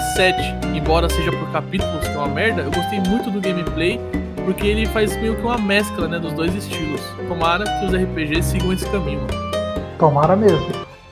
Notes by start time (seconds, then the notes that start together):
Already playing: B1 F#5
0.15 B1 F#3 F#4 B4 F#5, high bongo
0.38 B1 F#3 B3 D#4 F#4, high bongo, low bongo, claves
0.61 D3 F#3 B3 D4 D#4 F#4 D5 F5
0.84 C2 C3 D#3 G3 D4 G4 D5, high bongo
1.09 C5, high bongo
1.20 C3
1.31 D#3 G3 D4 G4 C5, high bongo, claves
1.56 high bongo
1.78 F2 F3 F4 D#5 F5, muted nylon-string guitar stroke, high bongo
2.01 F2 G#3 G#4 C5 F5, high bongo, claves
2.25 F#2 D#3 G#3 C4 F4, high bongo, low bongo
2.49 D#3 F3 G#3 C4 F4 F5
2.72 G2 G3 B3 F4 G5, high bongo, claves
2.96 B3 B4 D5, high bongo
3.05 G3 G5
3.20 G3 B3 F4, high bongo
3.43 D#3 D#4 D#5, high bongo, claves
3.66 B1, muted nylon-string guitar stroke, high bongo
3.90 F2 F#3 F#4 B4, high bongo
4.13 D#2 F#3 B3 D#4 F#4, low bongo, claves
4.37 D2 D3 F#3 B3 D4 D#4 F#4 D5, low bongo
4.60 C2 C3 D#3 G3 D4 D#4 G4 D#5, high bongo
4.84 G3 D4 F4 G4, high bongo
4.95 C2
5.07 C3 D#3 G3 D4 G4 C5, high bongo
5.31 G3 G#3 D4 G4 G#4 C5, high bongo
5.42 B1
5.53 F2, muted nylon-string guitar stroke, high bongo
5.57 G#4
5.77 G#3 G#4 C5, high bongo
6.00 F2 C3 D#3 G#3 C4 F4, high bongo, low bongo
6.24 D3 G#3 C4 D4 F4 D5
6.47 G2 G3 B3 F4, high bongo
6.70 F3 B3 F4 G4 C5, high bongo
6.82 G2
6.94 G3 B3 F4 D5, high bongo
7.17 F#3 B3 F4 F#4 B4, high bongo
7.28 F2
7.40 B1 D#5, muted nylon-string guitar stroke, high bongo
7.65 D#3 D#4 D#5 F#5, high bongo
7.87 B1 B2 F#3 B3 D#4 F#4 B4, high bongo, low bongo
8.12 B3 D#4 F#4
8.35 C2 C3 D#3 G3 D4 D#4 G4 D#5, high bongo
8.58 G3 D4 G4 B4, high bongo
8.70 C2
8.82 C3 D#3 G3 D4 G4 C5, high bongo
9.05 G3 G#3 D4 G4 G#4 C5, high bongo
9.17 B1
9.29 F2 D5, muted nylon-string guitar stroke, high bongo
9.52 G#3 G#4 C5 D#5, high bongo
9.76 F2 C3 D#3 G#3 C4 F4, high bongo, low bongo
9.99 D3 G#3 C4 D4 F4 D5
10.23 G2 G3 B3 F4, high bongo
10.47 F3 B3 F4 G4 C5, high bongo
10.58 G2
10.70 G3 B3 F4 D5, high bongo